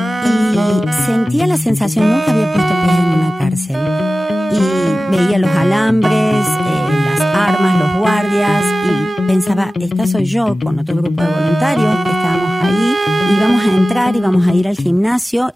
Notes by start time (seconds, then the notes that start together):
Already playing: F#3 B3
0.25 G#3
0.54 F3 G#3
0.70 F#3
0.83 D#3 B3
0.98 C#3
1.27 B2
1.40 D#3
1.69 C#3
1.84 D#3
1.99 F3 D#4
2.27 D#3
2.56 D#3 F#4
2.71 F3
2.84 F#3 F#4
3.13 F3
3.43 F#3
3.74 D#4
3.87 D#3
4.00 F#3
4.30 G#3
4.58 F#3 C#4
4.87 G#3
5.15 F3 B3
5.31 F#3
5.44 D#3 C#4
5.61 C#3
5.89 B2
6.03 D#3 F#4
6.31 C#3 F#4
6.47 D#3
6.60 F3
6.88 D#3 G#4
7.18 D#3 D#4
7.33 F3
7.47 F#3 F#4
7.75 F3
8.05 F#3 G#4
8.47 D#3
8.60 F#3
8.89 G#3
9.18 F#3
9.47 G#3
9.76 F3
9.92 F#3
10.04 F#3
10.19 C#3
10.48 B2
10.62 D#3
10.90 D#3
11.06 D#3
11.19 F3 D#4
11.48 D#3
11.77 D#3 F#4
11.92 F3
12.05 F#3 F#4
12.35 F3
12.63 F#3 G#4
13.07 D#3
13.21 F#3
13.49 G#3
13.77 F#3
14.06 G#3
14.34 F3
14.49 F#3
14.79 C#3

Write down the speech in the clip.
Y sentía la sensación, nunca había puesto pies en una cárcel y veía los alambres, eh, las armas, los guardias y pensaba, esta soy yo con otro grupo de voluntarios que estábamos ahí, íbamos a entrar, íbamos a ir al gimnasio